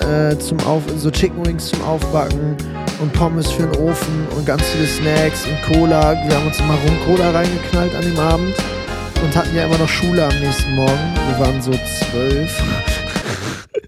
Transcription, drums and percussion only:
0.02 kick loud
0.02 closed hi-hat medium
0.31 closed hi-hat medium
0.59 snare loud
0.59 closed hi-hat medium
0.59 tambourine medium
0.88 closed hi-hat medium
1.16 kick medium
1.16 closed hi-hat medium
1.45 kick loud
1.45 closed hi-hat medium
1.73 snare loud
1.73 closed hi-hat loud
1.73 tambourine medium
2.02 kick medium
2.02 open hi-hat medium
2.30 kick loud
2.30 closed hi-hat medium
2.59 closed hi-hat medium
2.87 snare loud
2.87 closed hi-hat medium
2.87 tambourine medium
3.16 kick medium
3.16 closed hi-hat medium
3.45 kick medium
3.45 closed hi-hat medium
3.59 closed hi-hat medium
3.73 kick medium
3.73 closed hi-hat medium
4.02 snare loud
4.02 closed hi-hat loud
4.02 tambourine medium
4.30 open hi-hat medium
4.59 kick loud
4.59 crash loud
4.88 closed hi-hat medium
5.16 snare loud
5.16 closed hi-hat loud
5.16 tambourine medium
5.45 closed hi-hat medium
5.74 kick medium
5.74 closed hi-hat medium
6.02 kick loud
6.02 closed hi-hat medium
6.30 snare loud
6.30 closed hi-hat loud
6.30 tambourine medium
6.59 kick medium
6.59 open hi-hat medium
6.88 kick loud
6.88 closed hi-hat loud
7.16 closed hi-hat medium
7.44 snare loud
7.44 closed hi-hat loud
7.44 tambourine medium
7.73 kick loud
7.73 closed hi-hat medium
8.02 closed hi-hat medium
8.16 closed hi-hat medium
8.30 kick loud
8.30 closed hi-hat medium
8.59 snare loud
8.59 closed hi-hat loud
8.59 tambourine medium
8.87 open hi-hat medium
9.16 kick loud
9.16 closed hi-hat medium
9.45 closed hi-hat medium
9.73 snare loud
9.73 closed hi-hat medium
9.73 tambourine medium
10.02 closed hi-hat medium
10.16 closed hi-hat medium
10.30 kick loud
10.30 closed hi-hat medium
10.44 closed hi-hat medium
10.59 kick loud
10.59 closed hi-hat medium
10.88 snare loud
10.88 closed hi-hat loud
10.88 tambourine medium
11.16 kick medium
11.16 open hi-hat medium
11.45 kick loud
11.45 closed hi-hat loud
11.73 closed hi-hat medium
12.02 snare loud
12.02 closed hi-hat medium
12.02 tambourine medium
12.30 kick medium
12.30 closed hi-hat medium
12.59 kick medium
12.59 closed hi-hat medium
12.88 kick loud
12.88 closed hi-hat medium
13.16 snare loud
13.16 closed hi-hat loud
13.16 tambourine medium

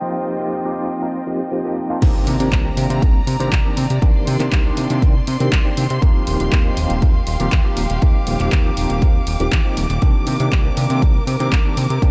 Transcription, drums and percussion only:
2.02 kick loud
2.02 closed hi-hat medium
2.02 crash loud
2.27 open hi-hat loud
2.40 closed hi-hat medium
2.52 kick loud
2.52 clap loud
2.52 closed hi-hat medium
2.77 open hi-hat loud
2.90 closed hi-hat medium
3.02 kick loud
3.02 closed hi-hat medium
3.27 open hi-hat loud
3.40 closed hi-hat medium
3.52 kick loud
3.52 clap loud
3.52 closed hi-hat medium
3.77 open hi-hat loud
3.90 closed hi-hat medium
4.02 kick loud
4.02 closed hi-hat medium
4.27 open hi-hat loud
4.40 clap soft
4.40 closed hi-hat medium
4.52 kick loud
4.52 clap loud
4.52 closed hi-hat medium
4.77 open hi-hat loud
4.90 closed hi-hat medium
5.02 kick loud
5.02 closed hi-hat medium
5.27 open hi-hat loud
5.40 closed hi-hat medium
5.52 kick loud
5.52 clap loud
5.52 closed hi-hat medium
5.77 open hi-hat loud
5.90 closed hi-hat medium
6.02 kick loud
6.02 closed hi-hat medium
6.27 open hi-hat loud
6.40 closed hi-hat medium
6.52 kick loud
6.52 clap loud
6.52 closed hi-hat soft
6.77 open hi-hat loud
6.90 closed hi-hat medium
7.02 kick loud
7.02 closed hi-hat medium
7.27 open hi-hat loud
7.40 closed hi-hat medium
7.52 kick loud
7.52 clap loud
7.52 closed hi-hat medium
7.77 open hi-hat loud
7.90 closed hi-hat medium
8.02 kick loud
8.02 closed hi-hat soft
8.27 open hi-hat loud
8.40 clap soft
8.40 closed hi-hat medium
8.52 kick loud
8.52 clap loud
8.52 closed hi-hat soft
8.77 open hi-hat loud
8.90 closed hi-hat medium
9.02 kick loud
9.02 closed hi-hat soft
9.27 open hi-hat loud
9.40 closed hi-hat medium
9.52 kick loud
9.52 clap loud
9.52 closed hi-hat medium
9.77 open hi-hat loud
9.90 closed hi-hat medium
10.02 kick loud
10.02 closed hi-hat soft
10.27 open hi-hat loud
10.40 closed hi-hat medium
10.52 kick loud
10.52 clap loud
10.52 closed hi-hat soft
10.77 open hi-hat loud
10.90 closed hi-hat medium
11.02 kick loud
11.02 closed hi-hat medium
11.27 open hi-hat loud
11.40 closed hi-hat medium
11.52 kick loud
11.52 clap loud
11.52 closed hi-hat medium
11.77 open hi-hat loud
11.90 closed hi-hat medium
12.02 kick loud
12.02 closed hi-hat medium

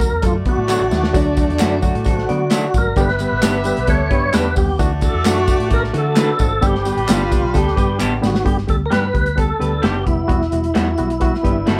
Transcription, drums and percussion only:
0.00 kick medium
0.00 closed hi-hat medium
0.00 tambourine medium
0.22 kick medium
0.22 closed hi-hat loud
0.22 tambourine soft
0.46 kick medium
0.46 closed hi-hat medium
0.69 snare medium
0.69 clap medium
0.69 tambourine medium
0.91 snare medium
0.91 tambourine medium
1.04 snare medium
1.14 kick loud
1.14 closed hi-hat medium
1.14 tambourine medium
1.37 kick medium
1.37 closed hi-hat medium
1.37 tambourine medium
1.50 closed hi-hat soft
1.59 snare loud
1.59 clap loud
1.59 closed hi-hat medium
1.59 tambourine loud
1.82 kick medium
1.82 closed hi-hat medium
1.82 tambourine medium
1.95 closed hi-hat soft
2.04 kick medium
2.04 closed hi-hat loud
2.04 tambourine soft
2.18 snare soft
2.29 closed hi-hat medium
2.50 snare loud
2.50 clap medium
2.50 closed hi-hat medium
2.50 tambourine medium
2.74 kick medium
2.74 closed hi-hat medium
2.74 tambourine medium
2.96 kick loud
2.96 closed hi-hat medium
2.96 tambourine medium
3.08 snare soft
3.19 closed hi-hat medium
3.19 tambourine medium
3.42 snare loud
3.42 clap medium
3.42 closed hi-hat loud
3.42 tambourine loud
3.64 closed hi-hat medium
3.64 tambourine medium
3.77 closed hi-hat medium
3.87 kick loud
3.87 closed hi-hat loud
4.11 kick medium
4.11 closed hi-hat medium
4.33 snare loud
4.33 clap medium
4.33 closed hi-hat medium
4.33 tambourine medium
4.56 kick medium
4.56 open hi-hat soft
4.56 tambourine medium
4.79 kick loud
4.79 closed hi-hat medium
4.79 tambourine medium
5.01 kick medium
5.01 closed hi-hat medium
5.01 tambourine medium
5.25 snare loud
5.25 clap loud
5.25 closed hi-hat medium
5.25 tambourine medium
5.47 kick loud
5.47 closed hi-hat medium
5.47 tambourine medium
5.60 closed hi-hat medium
5.71 kick medium
5.71 closed hi-hat loud
5.84 snare soft
5.94 closed hi-hat medium
6.16 snare loud
6.16 clap medium
6.16 closed hi-hat medium
6.16 tambourine medium
6.39 kick loud
6.39 closed hi-hat medium
6.39 tambourine medium
6.62 kick loud
6.62 closed hi-hat medium
6.62 tambourine medium
6.75 snare soft
6.85 closed hi-hat medium
6.85 tambourine medium
6.98 closed hi-hat soft
7.08 snare loud
7.08 clap loud
7.08 closed hi-hat medium
7.08 tambourine loud
7.32 kick medium
7.32 closed hi-hat medium
7.32 tambourine medium
7.54 kick medium
7.54 closed hi-hat loud
7.54 tambourine soft
7.68 snare soft
7.77 kick medium
7.77 closed hi-hat medium
7.77 tambourine soft
8.00 clap medium
8.00 tambourine medium
8.23 snare medium
8.23 tambourine medium
8.35 snare medium
8.46 kick loud
8.46 closed hi-hat medium
8.58 snare soft
8.69 kick medium
8.69 closed hi-hat medium
8.92 snare loud
8.92 closed hi-hat medium
9.15 kick medium
9.15 closed hi-hat medium
9.26 closed hi-hat medium
9.38 kick medium
9.38 closed hi-hat medium
9.62 closed hi-hat medium
9.83 snare loud
9.83 closed hi-hat medium
10.07 kick medium
10.07 closed hi-hat medium
10.29 kick loud
10.29 closed hi-hat medium
10.41 snare soft
10.52 closed hi-hat medium
10.64 closed hi-hat soft
10.75 snare loud
10.75 closed hi-hat loud
10.98 closed hi-hat medium
11.10 closed hi-hat medium
11.21 kick medium
11.21 closed hi-hat loud
11.34 snare soft
11.45 kick medium
11.45 closed hi-hat medium
11.67 snare loud
11.67 closed hi-hat medium

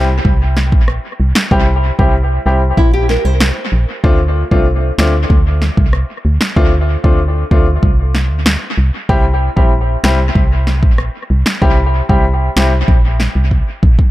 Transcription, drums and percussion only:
0.25 kick medium
0.57 snare medium
0.72 kick medium
0.88 cross-stick medium
1.35 finger snap medium
1.35 snare loud
1.51 kick loud
1.99 kick medium
2.77 kick medium
3.09 snare medium
3.40 finger snap medium
3.40 cross-stick medium
3.40 snare loud
4.04 kick loud
4.51 kick medium
4.99 finger snap medium
4.99 snare loud
5.30 kick medium
5.62 snare medium
5.77 kick medium
5.93 cross-stick medium
6.41 finger snap medium
6.41 snare loud
6.56 kick loud
7.04 kick medium
7.51 kick medium
7.83 kick medium
8.15 snare medium
8.46 finger snap medium
8.46 cross-stick medium
8.46 snare loud
9.09 kick loud
9.57 kick medium
10.04 finger snap medium
10.04 snare loud
10.35 kick medium
10.67 snare medium
10.83 kick medium
10.98 cross-stick medium
11.46 finger snap medium
11.46 snare loud
11.62 kick loud
12.09 kick medium
12.57 finger snap medium
12.57 snare loud
12.88 kick medium
13.20 snare medium
13.51 kick medium
13.83 kick medium
13.99 kick medium

